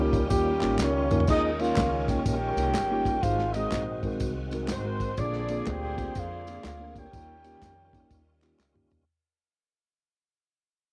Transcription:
Already playing: C#2 D#3 G3 A#3 C#4 F4 G4
0.00 D#4 F4 A#4
0.13 kick, ride, tambourine
0.29 D#2 G3 A#3 C#4 D#4 F4 G4, kick, ride, tambourine
0.61 G#1 A#3 C#4 D#4 F4 A#4, clap, ride, tambourine
0.78 C#2 C#4 F4 G4 C#5, snare, clap, tambourine
1.11 A#3 C#4 D#4 F4 A#4, mid tom, tambourine
1.20 floor tom
1.27 D#2 D#3 G#3 A#3 C#4 D#4 F4 G#4 A#4 D#5, kick, crash, tambourine
1.59 A#3 C#4 D#4 F4 G#4 A#4 C#5 F5, ride, tambourine
1.76 C#2, kick, snare, clap, ride, tambourine
2.08 A#3 C#4 D#4 F4 G5, kick, snare, ride, tambourine
2.26 A#1 G4 A#4 C#5 G5, kick, ride, tambourine
2.56 C2 A#3 C#4 D#4 F4 A#4, ride, tambourine
2.74 G1, snare, clap, ride, tambourine
2.91 A#3 C#4 D#4 F4 G4
3.05 kick, ride, tambourine
3.21 G#1 G#2 G#3 C4 D#4 F4 F#4 C5 F5, kick, ride, tambourine
3.25 G#4
3.39 snare
3.53 G#3 C4 D#4 F#4 G#4 C5 D#5, ride, tambourine
3.72 A#1, kick, snare, clap, ride, tambourine
4.03 G#3 C4 D#4 F#4 A#4, kick, ride, tambourine
4.20 C2, kick, ride, tambourine
4.51 G#3 C4 D#4 F#4 A#4, ride, tambourine
4.68 G#1 C4 D#4 F#4 C5, snare, clap, ride, tambourine
4.84 G#3 C4 D#4 F#4 A#4
5.00 kick, ride, tambourine
5.17 A#1 A#2 D3 A#3 C4 D4 F4 G#4 D5, kick, ride, tambourine
5.33 snare
5.48 A#3 C4 D4 F4 G#4, ride, tambourine
5.66 D2 G4 C5 D5 G5, kick, snare, clap, ride, tambourine
5.97 A#3 C4 D4 F4 G#4, kick, snare, ride, tambourine
6.15 F2 F4 G#4 D5 F5, kick, ride, tambourine
6.47 A#3 C4 D4 F4 G#4, ride, tambourine
6.64 D2 F4 F5, snare, clap, ride, tambourine
6.79 A#3 C4 D4 F4 A#4
6.95 G4 A#4 C#5 G5, kick, ride, tambourine
7.11 D#2 D#3 G3 A#3 C#4 D#4 F4, kick, ride, tambourine
7.15 G4
7.44 A#3 C#4 D#4 F4 G4, ride, tambourine
7.62 F2, kick, snare, clap, ride, tambourine
7.93 A#3 C#4 D#4 F4 G4, kick, ride, tambourine
8.10 D#2, kick, ride, tambourine
8.42 A#3 C#4 D#4 F4 G4, clap, ride, tambourine
8.59 C#2, snare, clap, tambourine
8.74 A#3 C#4 D#4 F4 G4, mid tom
8.91 floor tom, tambourine

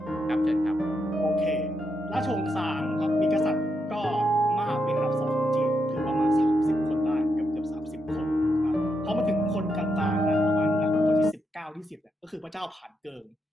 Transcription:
Already playing: F2 G3 A3 D#4 F4 F5
0.00 C5
0.06 D#2 A#4
0.79 F3 G3 D4 D5
1.12 D#5
1.79 F5
2.13 G#2 G5
2.46 F5
2.78 D#3 A#3 C4
3.09 D#5
3.40 A#4
4.03 A#2 G#4
4.65 D3 A#3 C4 C5
4.96 D5
5.27 C5
5.61 A#4
5.96 D#2 G#4
6.64 D#3 A#3 D4
6.69 G4
8.08 D#2 A#4
8.42 A#2
8.74 F3 D5
9.06 G3 D#5
9.39 A#2
9.69 G3 F5
9.99 G#2 G5
10.16 D#5
10.32 G#3 F5
10.62 D#3
10.93 A#3 D#5
11.23 G#3 A#4

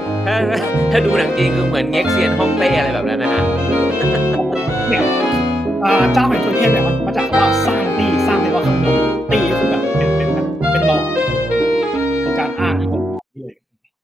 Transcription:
Already playing: F3 C4 D#4 G#4
0.06 G#2
0.40 G#3 A#3 C4 F4
0.60 F3 C4 D#4 A#4
0.74 D#2
0.93 A#3 D#4 F4 C5
1.05 F3 G#3 A#3 C4 D#4 F4 A#4
1.26 A#3 D#4 F#4 C5
1.38 C2
1.71 A#3 C4 D#4
1.93 C4 F#4 A#4 D#5
2.04 F2 A3 D#4 A4 C5 F5
2.37 F3 A3 C4 C#4 D#4 A4
2.58 F3 C4 C#4 G#4
2.70 A#1
3.02 G#3 A#3 C4 C#4
3.23 G#3 C#4 F4 A#4
3.37 F1
3.56 G#3 C#4 F4 C5
3.68 G#3 A#3 C4 C#4 F4 A#4
3.89 A3 E4 F#4 C5
4.02 D2 F#3
4.34 F#3 C4 D4 E4
4.54 C4 F#4 A4 E5
4.67 A1 E4 A4 C5 F#5
4.98 F#3 C4 D4 E4 F#4 A4 D5
5.21 E3 B3 C#4 G#4
5.32 E2
5.65 G#3 C#4 E4
5.87 G#3 C#4 E4 A#4
5.99 B1 B2
6.31 F#3 G#3 B3 C#4 D#4 E4 A#4
6.52 A#3 E4 G4 C5
6.65 C2 E3
6.99 A#3 C4 E4
7.19 C4 G4 A#4 E5
7.31 G1 E4 A#4 C5 G5
7.63 G3 A#3 C4 E4 A#4
7.84 D#3 C4 G4 G#4
7.97 F2
8.30 G#3 A#3 D#4 F4 G4
8.49 G#3 D#4 G4 A#4
8.63 C2 D#3 G3 C4 G#4
8.84 G#3 D#4 G4 A#4
8.96 G#3 A#3 D#4 F4 G4
9.29 A#1 G#3 C#4 F4 C5
9.49 G#3 C#4 F4 C5
9.60 G#3 A#3 C4 C#4
9.82 A#3 F4 G4 C#5
9.94 D#2 G3
10.27 F3 G3 C#4 D#4
10.60 D#2 G3 F5
10.82 D#5
10.93 G3 D4 D#4 F4
11.16 C5
11.27 A#1
11.49 A#4
11.60 G3 D4 D#4 F4
11.83 G#4
11.93 C#2 C#3 A#4
12.25 B3 C#4 E4
12.58 F#2 A#3
12.91 F#3 A#3 D4 E4

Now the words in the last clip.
ถ้าถ้าดูหนังจริงคือเหมือนเง็กเซียนฮ่องเต้อะไรแบบนั้นนะฮะครับผมเนี่ยคือเจ้าแห่งทวยเทพเนี่ยมาจากคำว่าสร้างตี้สร้างเทพข้างบนตี้ก็คือแบบเป็นเป็นแบบเป็นหลอดครับผมคือการอ้างองค์นี้เลย